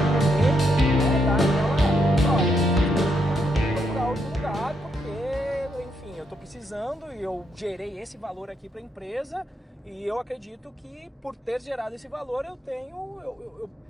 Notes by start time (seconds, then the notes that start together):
Already playing: G1 G2 G3 D4 A#4
0.02 high conga
0.20 G1 G2, closed hi-hat, low conga
0.39 G1 G2, snare, high conga
0.59 closed hi-hat, high conga
0.79 C2 C3, kick
1.00 closed hi-hat
1.39 G1 G2, snare, closed hi-hat, low conga
1.79 G1 G2, kick, closed hi-hat, low conga
2.17 G1 G2, kick, closed hi-hat
2.38 F2 F3
2.57 closed hi-hat, low conga
2.77 G1 G2, kick
2.95 G1 G2, snare, closed hi-hat
3.17 high conga
3.36 G1 G2, closed hi-hat, low conga
3.56 A1 A2, kick, snare, high conga
3.75 closed hi-hat, high conga
4.14 G1 G2, closed hi-hat
4.35 G1 G2, kick
4.54 G1 G2, snare, closed hi-hat, low conga
4.93 D2 D3, kick, closed hi-hat, low conga
5.13 G1 G2, snare
5.33 A#1 A#2, kick, closed hi-hat
5.53 D#2 D#3
5.72 closed hi-hat, low conga
6.11 G1 G2, snare, closed hi-hat
6.31 high conga
6.50 A#1 A#2, kick, closed hi-hat, low conga
6.69 snare, high conga
6.90 closed hi-hat, high conga
7.10 D#2 D#3, kick
7.30 closed hi-hat
7.67 A#1 A#2, snare, low conga
7.88 high tom, high conga
8.07 D2 D3, mid tom, low conga
8.28 floor tom, low conga